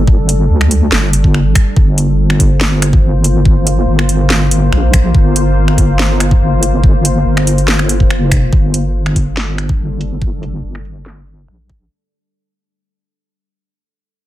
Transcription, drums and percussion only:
0.08 kick
0.29 closed hi-hat
0.61 finger snap
0.71 closed hi-hat
0.92 snare
1.13 closed hi-hat
1.24 kick
1.34 finger snap
1.55 finger snap, kick, closed hi-hat
1.77 kick
1.98 closed hi-hat
2.30 finger snap
2.40 kick, closed hi-hat
2.61 snare
2.82 finger snap, closed hi-hat
2.93 kick
3.24 closed hi-hat
3.45 kick
3.67 closed hi-hat
3.99 finger snap
4.09 closed hi-hat
4.30 snare
4.51 closed hi-hat
4.73 finger snap
4.93 finger snap, kick, closed hi-hat
5.15 kick
5.36 closed hi-hat
5.68 finger snap
5.78 kick, closed hi-hat
5.99 snare
6.20 finger snap, closed hi-hat
6.31 kick
6.63 closed hi-hat
6.84 kick
7.05 closed hi-hat
7.37 finger snap
7.47 closed hi-hat
7.58 closed hi-hat
7.68 snare
7.79 finger snap
7.89 closed hi-hat
8.00 kick
8.10 finger snap
8.31 finger snap, kick, closed hi-hat
8.53 kick
8.74 closed hi-hat
9.06 finger snap
9.16 kick, closed hi-hat
9.37 snare
9.58 finger snap, closed hi-hat
9.69 kick
10.01 closed hi-hat
10.22 kick
10.43 closed hi-hat
10.75 finger snap
10.85 closed hi-hat
11.06 snare
11.27 closed hi-hat
11.48 finger snap
11.69 finger snap, kick

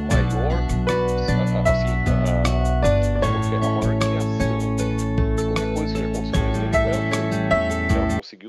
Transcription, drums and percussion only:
0.10 kick, shaker
0.30 shaker
0.69 cross-stick, shaker
0.88 cross-stick, shaker
1.08 shaker
1.28 shaker
1.47 shaker
1.66 kick, shaker
1.87 shaker
2.06 kick, shaker
2.26 shaker
2.45 cross-stick, shaker
2.65 shaker
2.85 shaker
3.03 shaker
3.23 shaker
3.43 shaker
3.63 shaker
3.82 cross-stick, shaker
4.01 cross-stick, shaker
4.20 shaker
4.40 shaker
4.60 shaker
4.78 shaker
4.99 shaker
5.18 kick
5.38 shaker
5.56 cross-stick, shaker
5.76 shaker
5.95 shaker
6.14 shaker
6.34 kick, shaker
6.54 shaker
6.73 kick, shaker
6.93 cross-stick, shaker
7.13 cross-stick, shaker
7.32 shaker
7.71 shaker
7.90 kick, shaker
8.10 shaker

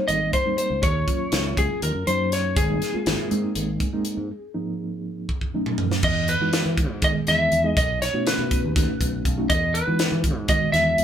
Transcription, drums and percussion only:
0.08 closed hi-hat
0.33 kick, closed hi-hat
0.58 closed hi-hat
0.83 kick, closed hi-hat
1.08 kick, closed hi-hat
1.32 snare, closed hi-hat
1.57 kick, closed hi-hat
1.82 closed hi-hat
2.07 closed hi-hat
2.32 snare, closed hi-hat
2.56 kick, closed hi-hat
2.82 snare, closed hi-hat
3.06 snare, closed hi-hat
3.31 closed hi-hat
3.55 closed hi-hat
3.80 kick, closed hi-hat
4.05 closed hi-hat
5.29 kick
5.41 kick
5.66 mid tom
5.78 floor tom
5.92 snare
6.03 kick, crash
6.28 closed hi-hat
6.53 snare, closed hi-hat
6.78 kick, closed hi-hat
7.02 kick, closed hi-hat
7.27 snare, closed hi-hat
7.52 closed hi-hat
7.77 kick, closed hi-hat
8.02 snare, closed hi-hat
8.27 snare, closed hi-hat
8.51 kick, closed hi-hat
8.76 kick, snare, closed hi-hat
9.01 kick, closed hi-hat
9.25 kick, closed hi-hat
9.50 kick, closed hi-hat
9.75 closed hi-hat
9.99 snare, closed hi-hat
10.24 kick, closed hi-hat
10.48 kick, closed hi-hat
10.74 snare, closed hi-hat
10.98 closed hi-hat

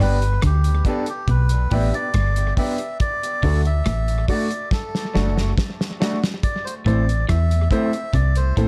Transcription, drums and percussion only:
0.00 kick, cross-stick, open hi-hat
0.22 closed hi-hat
0.42 kick, cross-stick, closed hi-hat
0.64 closed hi-hat
0.85 kick, closed hi-hat
1.06 closed hi-hat
1.28 kick, closed hi-hat
1.49 closed hi-hat
1.71 kick, open hi-hat
1.94 closed hi-hat
2.14 kick, cross-stick, closed hi-hat
2.36 closed hi-hat
2.57 kick, open hi-hat
2.78 closed hi-hat
3.00 kick, closed hi-hat
3.23 closed hi-hat
3.43 kick, open hi-hat
3.65 closed hi-hat
3.86 kick, cross-stick, closed hi-hat
4.08 closed hi-hat
4.28 kick, open hi-hat
4.51 closed hi-hat
4.71 kick, snare
4.95 snare
5.15 snare
5.38 snare
5.58 kick, snare
5.81 snare
6.02 snare
6.24 snare
6.43 kick, closed hi-hat
6.67 closed hi-hat
6.86 kick, closed hi-hat
7.09 closed hi-hat
7.29 kick, cross-stick, closed hi-hat
7.51 closed hi-hat
7.71 kick, closed hi-hat
7.93 closed hi-hat
8.13 kick, closed hi-hat
8.35 closed hi-hat
8.57 kick, closed hi-hat

